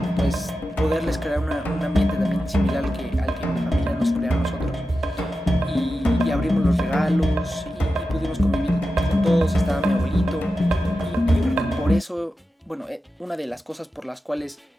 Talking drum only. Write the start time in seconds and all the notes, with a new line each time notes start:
0.02 F3
0.17 F3
1.96 G3
2.19 G3
2.25 F3
2.54 G3
2.68 A#3
3.13 C4
3.56 A#3
3.86 A#3
4.01 A#3
4.15 A#3
5.46 F3
5.71 D4
5.75 C4
6.05 A#3
6.20 A#3
6.50 G3
6.64 F3
6.93 G3
7.08 F3
7.22 F3
8.33 A#3
8.39 G3
8.69 F3
8.99 F3
9.13 G3
9.27 F3
9.52 A#3
9.56 G3
9.71 F3
9.85 G3
10.15 F3
10.45 G3
10.60 F3
10.74 F3
10.88 G3
11.02 F3
11.17 A#3
11.32 A#3
11.45 C4
11.60 A#3
11.89 G3